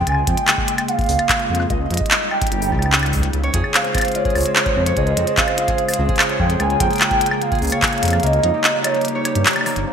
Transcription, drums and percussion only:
0.07 closed hi-hat, claves
0.09 claves
0.12 claves
0.15 claves
0.27 kick, closed hi-hat
0.37 closed hi-hat
0.48 clap, closed hi-hat, claves
0.58 kick
0.68 closed hi-hat
0.78 closed hi-hat, claves
0.88 closed hi-hat
0.99 kick, closed hi-hat
1.01 closed hi-hat
1.04 closed hi-hat
1.06 closed hi-hat, open hi-hat
1.19 closed hi-hat, claves
1.29 kick, clap, closed hi-hat
1.40 closed hi-hat
1.55 closed hi-hat
1.60 claves
1.70 kick, closed hi-hat
1.91 closed hi-hat
1.94 closed hi-hat
1.97 kick, closed hi-hat
2.06 closed hi-hat
2.11 clap, closed hi-hat
2.31 claves
2.42 kick, closed hi-hat
2.47 closed hi-hat
2.52 closed hi-hat
2.62 open hi-hat
2.72 kick, claves
2.79 closed hi-hat, claves
2.86 claves
2.93 clap, closed hi-hat
2.99 closed hi-hat
3.03 closed hi-hat, claves
3.06 closed hi-hat
3.13 kick, open hi-hat
3.16 kick
3.20 kick, closed hi-hat
3.33 closed hi-hat
3.44 closed hi-hat
3.54 kick, closed hi-hat
3.64 claves
3.74 clap, closed hi-hat
3.84 closed hi-hat
3.95 kick, closed hi-hat, claves
3.97 closed hi-hat, claves
4.00 closed hi-hat, claves
4.02 closed hi-hat, claves
4.08 closed hi-hat
4.12 closed hi-hat
4.15 closed hi-hat
4.25 kick, closed hi-hat
4.30 closed hi-hat
4.35 closed hi-hat, open hi-hat, claves
4.38 closed hi-hat, open hi-hat
4.40 open hi-hat
4.43 closed hi-hat, open hi-hat
4.56 clap, closed hi-hat
4.66 kick, closed hi-hat
4.86 closed hi-hat
4.97 kick, closed hi-hat
5.07 closed hi-hat
5.17 closed hi-hat
5.27 closed hi-hat
5.37 kick, clap, closed hi-hat
5.48 closed hi-hat, claves
5.58 closed hi-hat
5.68 kick, closed hi-hat
5.78 closed hi-hat
5.89 open hi-hat, claves
5.94 closed hi-hat
6.09 kick, closed hi-hat
6.16 clap, closed hi-hat
6.19 closed hi-hat, claves
6.23 closed hi-hat
6.29 closed hi-hat
6.40 kick
6.50 closed hi-hat
6.60 closed hi-hat, claves
6.70 closed hi-hat
6.80 kick, closed hi-hat
6.91 closed hi-hat
6.93 closed hi-hat
6.96 closed hi-hat
6.98 clap, closed hi-hat
7.01 closed hi-hat, claves
7.11 kick, closed hi-hat
7.21 closed hi-hat
7.26 closed hi-hat
7.31 claves
7.42 closed hi-hat
7.52 kick, closed hi-hat
7.55 closed hi-hat
7.59 closed hi-hat
7.62 closed hi-hat, open hi-hat
7.65 closed hi-hat, open hi-hat
7.67 closed hi-hat, open hi-hat
7.70 closed hi-hat, open hi-hat, claves
7.82 kick, clap, closed hi-hat
7.88 closed hi-hat
7.93 closed hi-hat
7.98 closed hi-hat
8.03 closed hi-hat
8.05 closed hi-hat
8.08 closed hi-hat
8.10 closed hi-hat, claves
8.20 closed hi-hat
8.23 closed hi-hat
8.27 closed hi-hat
8.33 closed hi-hat
8.44 closed hi-hat
8.64 clap, closed hi-hat
8.84 closed hi-hat, claves
8.87 claves
8.89 claves
8.92 closed hi-hat, claves
9.01 closed hi-hat
9.05 closed hi-hat
9.08 closed hi-hat
9.25 closed hi-hat, claves
9.35 closed hi-hat
9.46 clap, closed hi-hat
9.48 closed hi-hat
9.53 closed hi-hat
9.56 closed hi-hat, claves
9.61 claves
9.66 open hi-hat, claves
9.71 claves
9.76 closed hi-hat

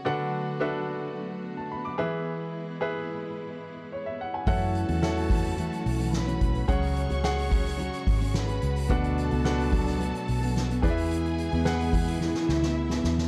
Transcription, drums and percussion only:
4.47 kick, open hi-hat
4.75 hi-hat pedal, open hi-hat
4.88 open hi-hat
5.03 snare, hi-hat pedal, open hi-hat
5.17 hi-hat pedal, open hi-hat
5.30 kick, hi-hat pedal, open hi-hat
5.44 hi-hat pedal, open hi-hat
5.58 hi-hat pedal, open hi-hat
5.72 hi-hat pedal, open hi-hat
5.86 hi-hat pedal, open hi-hat
5.99 hi-hat pedal, open hi-hat
6.13 snare, hi-hat pedal, open hi-hat
6.27 hi-hat pedal
6.41 kick, hi-hat pedal, open hi-hat
6.55 open hi-hat
6.68 kick, hi-hat pedal, open hi-hat
6.82 hi-hat pedal, open hi-hat
6.96 hi-hat pedal, open hi-hat
7.10 hi-hat pedal, open hi-hat
7.24 snare, hi-hat pedal, open hi-hat
7.38 hi-hat pedal, open hi-hat
7.51 kick, hi-hat pedal, open hi-hat
7.66 snare, hi-hat pedal, open hi-hat
7.79 hi-hat pedal, open hi-hat
7.93 hi-hat pedal, open hi-hat
8.07 kick, hi-hat pedal, open hi-hat
8.21 hi-hat pedal, open hi-hat
8.34 snare, hi-hat pedal, open hi-hat
8.48 hi-hat pedal, open hi-hat
8.62 hi-hat pedal, open hi-hat
8.76 hi-hat pedal, open hi-hat
8.90 kick, hi-hat pedal, open hi-hat
9.03 hi-hat pedal
9.18 hi-hat pedal, open hi-hat
9.31 open hi-hat
9.45 snare, hi-hat pedal, open hi-hat
9.59 hi-hat pedal, open hi-hat
9.72 kick, hi-hat pedal, open hi-hat
9.87 snare, hi-hat pedal, open hi-hat
10.01 hi-hat pedal, open hi-hat
10.14 hi-hat pedal, open hi-hat
10.28 hi-hat pedal, open hi-hat
10.42 hi-hat pedal, open hi-hat
10.56 snare, hi-hat pedal, open hi-hat
10.70 hi-hat pedal, open hi-hat
10.83 kick, hi-hat pedal, open hi-hat
10.97 hi-hat pedal, open hi-hat
11.11 hi-hat pedal, open hi-hat
11.25 hi-hat pedal
11.38 hi-hat pedal, open hi-hat
11.52 open hi-hat
11.66 snare, hi-hat pedal, open hi-hat
11.80 hi-hat pedal, open hi-hat
11.93 kick, hi-hat pedal, open hi-hat
12.07 hi-hat pedal, open hi-hat
12.21 snare
12.34 snare
12.49 snare
12.63 snare
12.90 snare
13.04 snare
13.18 snare

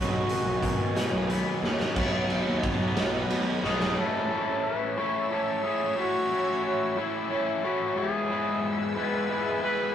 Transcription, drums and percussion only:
0.29 closed hi-hat
0.63 kick, closed hi-hat
0.96 snare, closed hi-hat
1.30 closed hi-hat
1.64 snare
1.80 snare
1.96 kick, crash
2.30 ride
2.63 kick, ride
2.97 snare, ride
3.30 ride
3.64 snare
3.80 snare

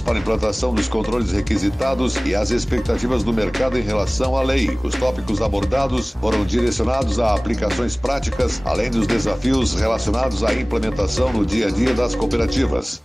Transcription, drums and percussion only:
0.08 kick, cross-stick, closed hi-hat
0.17 snare
0.26 closed hi-hat
0.35 kick
0.43 cross-stick, closed hi-hat
0.78 cross-stick, snare, closed hi-hat
1.04 cross-stick, closed hi-hat
1.12 closed hi-hat
1.21 kick
1.29 kick
1.39 cross-stick, closed hi-hat
1.47 kick, closed hi-hat
1.56 cross-stick
1.73 kick
1.82 cross-stick, closed hi-hat
2.16 cross-stick, snare, closed hi-hat
2.51 cross-stick, closed hi-hat
2.68 kick
2.78 cross-stick, closed hi-hat
2.85 kick, closed hi-hat
2.95 snare
3.12 kick, cross-stick
3.20 closed hi-hat
3.47 cross-stick
3.55 snare, closed hi-hat
3.72 cross-stick
3.90 closed hi-hat
3.99 kick
4.07 kick, cross-stick
4.16 closed hi-hat
4.24 kick, closed hi-hat
4.41 cross-stick
4.51 kick
4.59 closed hi-hat
4.68 cross-stick
4.94 snare, closed hi-hat
5.03 cross-stick
5.28 closed hi-hat
5.37 cross-stick
5.45 kick
5.55 closed hi-hat
5.63 kick, cross-stick, closed hi-hat
5.72 snare
5.80 closed hi-hat
5.89 kick
5.98 cross-stick, closed hi-hat
6.32 cross-stick, snare, closed hi-hat
6.59 cross-stick, closed hi-hat
6.67 closed hi-hat
6.76 kick
6.84 kick
6.94 cross-stick, closed hi-hat
7.01 kick, closed hi-hat
7.11 cross-stick
7.28 kick, tambourine
7.36 cross-stick, closed hi-hat
7.53 tambourine
7.71 cross-stick, snare, closed hi-hat, tambourine
8.06 cross-stick, closed hi-hat
8.23 kick
8.32 cross-stick, closed hi-hat
8.40 kick, closed hi-hat
8.50 snare
8.67 kick, cross-stick
8.75 closed hi-hat
8.92 tambourine
9.02 cross-stick
9.10 snare, closed hi-hat
9.19 tambourine
9.27 cross-stick
9.44 closed hi-hat
9.53 kick, tambourine
9.61 kick, cross-stick
9.71 closed hi-hat
9.79 kick, closed hi-hat
9.96 cross-stick
10.05 kick, tambourine
10.14 closed hi-hat
10.23 cross-stick
10.31 tambourine
10.48 snare, closed hi-hat, tambourine
10.57 cross-stick
10.83 closed hi-hat
10.92 cross-stick
11.00 kick
11.09 closed hi-hat
11.17 kick, cross-stick, closed hi-hat
11.27 snare
11.35 closed hi-hat
11.44 kick
11.52 cross-stick, closed hi-hat
11.69 tambourine
11.87 cross-stick, snare, closed hi-hat
11.96 tambourine
12.14 cross-stick, closed hi-hat
12.21 closed hi-hat
12.31 kick, tambourine
12.39 kick
12.48 cross-stick, closed hi-hat
12.56 kick, closed hi-hat
12.66 cross-stick

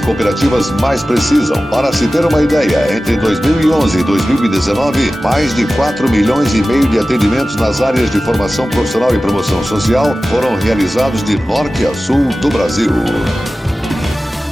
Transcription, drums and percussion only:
0.03 kick, closed hi-hat, shaker
0.22 closed hi-hat, shaker
0.32 closed hi-hat
0.41 kick, snare, closed hi-hat, shaker
0.60 closed hi-hat, shaker
0.69 closed hi-hat
0.79 kick, closed hi-hat, shaker
0.97 closed hi-hat, shaker
1.17 kick, snare, closed hi-hat, shaker
1.35 closed hi-hat, shaker
1.54 kick, closed hi-hat, shaker
1.74 closed hi-hat, shaker
1.92 kick, snare, closed hi-hat, shaker
2.12 closed hi-hat, shaker
2.22 closed hi-hat
2.31 kick, closed hi-hat, shaker
2.50 closed hi-hat, shaker
2.69 kick, snare, closed hi-hat, shaker
2.87 closed hi-hat, shaker
3.06 kick, closed hi-hat, shaker
3.25 closed hi-hat, shaker
3.35 closed hi-hat
3.43 kick, snare, closed hi-hat, shaker
3.62 closed hi-hat, shaker
3.73 closed hi-hat
3.80 kick, closed hi-hat, shaker
3.98 closed hi-hat, shaker
4.17 kick, snare, closed hi-hat, shaker
4.36 closed hi-hat, shaker
4.55 kick, closed hi-hat, shaker
4.73 closed hi-hat, shaker
4.93 kick, snare, closed hi-hat, shaker
5.13 closed hi-hat, shaker
5.22 closed hi-hat
5.31 kick, crash, shaker
5.50 closed hi-hat, shaker
5.69 kick, snare, closed hi-hat, shaker
5.87 closed hi-hat, shaker
6.07 kick, closed hi-hat, shaker
6.25 closed hi-hat, shaker
6.36 closed hi-hat
6.45 kick, snare, closed hi-hat, shaker
6.64 closed hi-hat, shaker
6.73 closed hi-hat
6.82 kick, closed hi-hat, shaker
7.02 closed hi-hat
7.19 kick, snare, closed hi-hat, shaker
7.39 closed hi-hat, shaker
7.57 kick, closed hi-hat, shaker
7.76 closed hi-hat, shaker
7.96 kick, snare, closed hi-hat, shaker
8.15 closed hi-hat, shaker
8.25 closed hi-hat
8.34 kick, closed hi-hat, shaker
8.53 closed hi-hat, shaker
8.72 kick, snare, closed hi-hat, shaker
8.91 closed hi-hat, shaker
9.10 kick, closed hi-hat, shaker
9.29 closed hi-hat, shaker
9.39 closed hi-hat
9.47 kick, snare, closed hi-hat, shaker
9.66 closed hi-hat, shaker
9.76 closed hi-hat
9.85 kick, closed hi-hat, shaker
10.05 closed hi-hat, shaker
10.23 kick, snare, closed hi-hat, shaker
10.42 closed hi-hat, shaker
10.61 kick, closed hi-hat, shaker
10.80 closed hi-hat, shaker
10.98 closed hi-hat, shaker
11.17 closed hi-hat, shaker
11.28 closed hi-hat
11.37 kick
11.56 closed hi-hat
11.75 kick, snare
11.94 closed hi-hat
12.13 kick
12.32 closed hi-hat
12.51 kick, snare
12.69 closed hi-hat
12.88 kick
13.08 closed hi-hat
13.27 kick, snare
13.46 closed hi-hat
13.65 kick
13.84 closed hi-hat
14.03 kick, snare

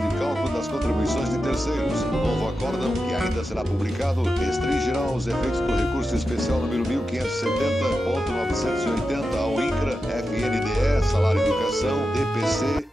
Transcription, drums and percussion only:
0.10 ride
0.46 hi-hat pedal, ride
0.69 ride
0.81 hi-hat pedal, ride
1.05 kick, ride
1.18 ride
1.54 ride
1.89 snare, hi-hat pedal
2.01 snare
2.12 mid tom
2.24 kick, crash
2.60 hi-hat pedal, ride
2.72 snare
2.83 snare, ride
2.95 hi-hat pedal, ride
3.18 kick, ride
3.31 snare, ride
3.54 kick
3.66 ride
3.78 snare
3.89 snare, ride
4.01 hi-hat pedal, ride
4.24 ride
4.36 snare, ride
4.60 kick
4.72 hi-hat pedal, ride
4.94 ride
5.07 hi-hat pedal
5.30 ride
5.43 ride
5.78 hi-hat pedal, ride
6.14 snare
6.26 snare
6.38 snare
6.50 kick, crash
6.85 hi-hat pedal, ride
7.08 ride
7.21 hi-hat pedal, ride
7.43 ride
7.56 ride
7.92 hi-hat pedal, ride
8.15 ride
8.27 hi-hat pedal, ride
8.50 kick, ride
8.61 ride
8.86 snare
8.97 hi-hat pedal, ride
9.21 snare
9.33 hi-hat pedal, ride
9.56 ride
9.68 ride
9.92 ride
10.03 ride
10.26 ride
10.39 hi-hat pedal, ride
10.62 ride
10.75 snare, ride
10.98 kick
11.10 hi-hat pedal, ride
11.46 hi-hat pedal, ride
11.69 ride
11.81 ride
12.16 hi-hat pedal, ride
12.40 ride
12.52 ride

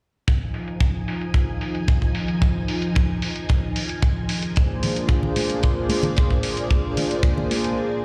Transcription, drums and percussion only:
0.28 kick, closed hi-hat
0.54 open hi-hat
0.68 closed hi-hat
0.81 kick, closed hi-hat
1.08 open hi-hat
1.21 closed hi-hat
1.34 kick, closed hi-hat
1.61 open hi-hat
1.75 closed hi-hat
1.88 kick, closed hi-hat
2.02 kick
2.15 open hi-hat
2.28 closed hi-hat
2.42 kick, closed hi-hat
2.68 open hi-hat
2.82 closed hi-hat
2.95 kick, closed hi-hat
3.22 open hi-hat
3.36 closed hi-hat
3.49 kick, closed hi-hat
3.76 open hi-hat
3.89 closed hi-hat
4.02 kick, closed hi-hat
4.29 open hi-hat
4.42 closed hi-hat
4.56 kick, closed hi-hat
4.83 open hi-hat, low conga
4.96 closed hi-hat
5.09 kick, closed hi-hat
5.23 low conga
5.36 open hi-hat, high conga
5.50 closed hi-hat
5.63 kick, closed hi-hat
5.89 open hi-hat, high conga
6.03 closed hi-hat, low conga
6.17 kick, closed hi-hat
6.31 kick
6.43 open hi-hat
6.57 closed hi-hat
6.70 kick, closed hi-hat
6.97 open hi-hat, high conga, low conga
7.11 closed hi-hat
7.23 kick, closed hi-hat
7.38 low conga
7.51 open hi-hat, high conga
7.64 closed hi-hat

